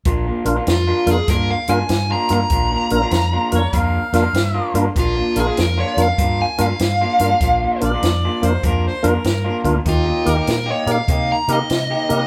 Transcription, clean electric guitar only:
X:1
M:4/4
L:1/16
Q:"Swing" 1/4=98
K:Bb
V:1 name="Clean electric guitar"
[B,,B,DF] [B,,B,DF] z [B,,B,DF] z [B,,B,DF] z2 [B,,B,DF] z [B,,B,DF] z2 [B,,B,DF] [B,,B,DF] z | [B,,B,DF] [B,,B,DF] z [B,,B,DF] z [B,,B,DF] z2 [B,,B,DF] z [B,,B,DF] z2 [B,,B,DF] [B,,B,DF] z | [B,,B,DF] [B,,B,DF] z [B,,B,DF] z [B,,B,DF] z2 [B,,B,DF] z [B,,B,DF] z2 [B,,B,DF] [B,,B,DF] z | [B,,B,DF] [B,,B,DF] z [B,,B,DF] z [B,,B,DF] z2 [B,,B,DF] z [B,,B,DF] z2 [B,,B,DF] [B,,B,DF] z |
[E,B,EG] [E,B,EG] z [E,B,EG] z [E,B,EG] z2 [E,B,EG] z [E,B,EG] z2 [E,B,EG] [E,B,EG] z |]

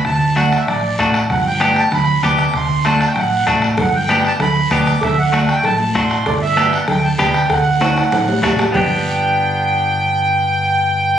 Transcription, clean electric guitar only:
X:1
M:4/4
L:1/8
Q:1/4=193
K:G
V:1 name="Clean electric guitar"
z2 [A,DF] z3 [A,DF] z | z2 [B,DG] z3 [B,DG] z | z2 [A,DF] z3 [A,DF] z | z2 [B,DG] z3 [B,DG] z |
z2 [A,DF] z3 [A,DF] z | z2 [B,DG] z3 [B,DG] z | z2 [A,DF] z3 [A,DF] z | [B,DG]8- |
[B,DG]8 |]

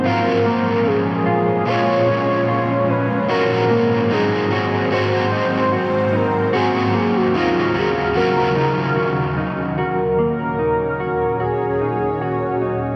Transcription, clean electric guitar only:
X:1
M:4/4
L:1/8
Q:1/4=74
K:Ebm
V:1 name="Clean electric guitar"
F B, D F F D F D | G B, E G G E G E | G B, E G G E G E | G B, E G G E G E |]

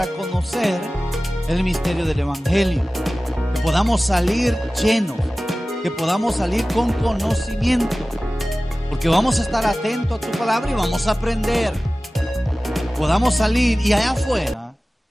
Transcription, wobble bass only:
X:1
M:4/4
L:1/16
Q:"Swing 16ths" 1/4=99
K:Ebm
V:1 name="Wobble bass" clef=bass
z12 D,, z3 | =B,,, z B,,,4 z6 B,,,4 | z2 =B,,, z6 B,,,6 ^D,, | E,,, z E,,,4 z6 E,,,4 |
z12 D,, z3 | =B,,, z B,,,4 z6 B,,,4 |]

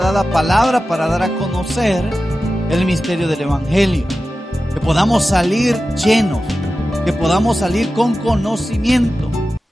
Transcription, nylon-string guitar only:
X:1
M:4/4
L:1/8
Q:"Swing 16ths" 1/4=100
K:Ador
V:1 name="Nylon-string guitar"
[A,EGc]4 [A,EGd]4 | [A,EGc]6- [A,EGc] z | [D,CFe]4 [D,CFf]4 | [D,CFe]6- [D,CFe] [D,CFa] |]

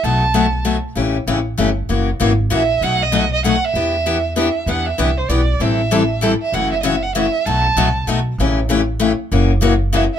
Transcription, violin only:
X:1
M:3/4
L:1/16
Q:"Swing" 1/4=194
K:Em
V:1 name="Violin"
a8 z4 | z12 | z8 e4 | f2 ^d4 d2 f2 e2- |
e8 e4 | f2 e4 c2 d4 | e8 e2 e2 | f2 e3/2 ^d/2 e2 f2 e4 |
a8 z4 | z12 | z8 e2 e2 |]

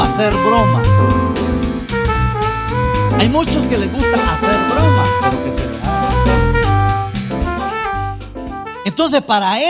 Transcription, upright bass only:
X:1
M:4/4
L:1/8
Q:"Swing" 1/4=228
K:C
V:1 name="Upright bass" clef=bass
C,2 _D,2 _B,,2 G,,2 | F,,2 E,,2 D,, z C,,2 | B,,, z A,,,2 E,,,2 ^G,,,2 | A,,,2 C,,2 E,,2 _E,,2 |
D,,2 E,,2 G,,2 F,,2 | E,,2 D,,2 C,,2 B,,,2 | E,,,2 G,,,2 A,,,2 C,,2 | D,,3 z G,,,4 |
D,,4 G,,,2 _A,,,2 |]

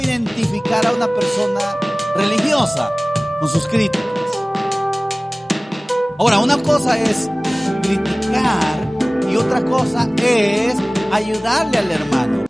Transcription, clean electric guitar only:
X:1
M:4/4
L:1/8
Q:"Swing 16ths" 1/4=77
K:Am
V:1 name="Clean electric guitar"
z8 | z8 | [CEGB]6- [CEGB] [CEGB] | [CEGB]6- [CEGB] [CEGB] |]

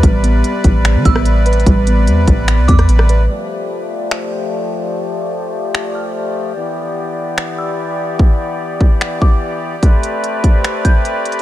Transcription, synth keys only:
X:1
M:4/4
L:1/8
Q:1/4=147
K:Am
V:1 name="Synth keys"
[G,B,B] B, G, B,2 B,2 B | G, B, G, B,2 B,2 B | z8 | z8 |
z8 | z8 | z8 |]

